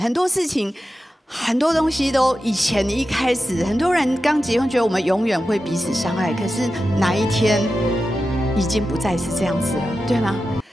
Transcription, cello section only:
1.73 C2
2.19 C2
2.64 C2
3.10 C2
3.56 F2
3.99 F2
4.45 F2
4.92 F2
5.40 F2
5.85 G2
6.31 A2
6.77 G2
7.21 A2
7.66 A#2
8.13 C3
8.60 C3
9.05 F2
9.52 G2
9.99 A2
10.45 G2

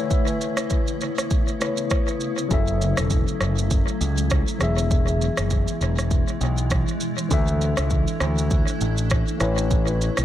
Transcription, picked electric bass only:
2.51 F#1
2.98 E1
3.41 F#1
4.01 C#2
4.61 E1
5.38 F#1
5.81 E1
6.41 B1
7.31 D2
7.78 C#2
8.21 D2
8.81 A1
9.41 A1
10.18 B1

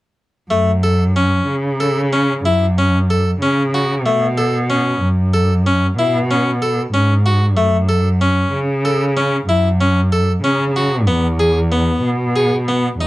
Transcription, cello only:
0.51 F#2
1.47 C#3
2.45 F#2
3.41 C#3
4.05 B2
5.02 F#2
5.98 B2
6.94 G#2
7.57 F#2
8.52 C#3
9.48 F#2
10.44 C#3
11.07 E2
12.04 B2
13.00 E2

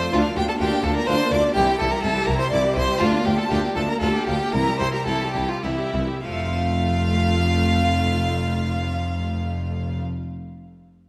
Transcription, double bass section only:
0.13 D2
0.36 D2
0.60 D2
0.85 D2
1.08 D2
1.32 D2
1.56 C2
1.81 C2
2.04 C2
2.28 C2
2.53 C2
2.76 C2
3.01 D2
3.25 D2
3.51 D2
3.76 D2
4.01 D2
4.27 D2
4.53 C2
4.80 C2
5.07 C2
5.35 C2
5.64 C2
5.94 C2
6.25 F1

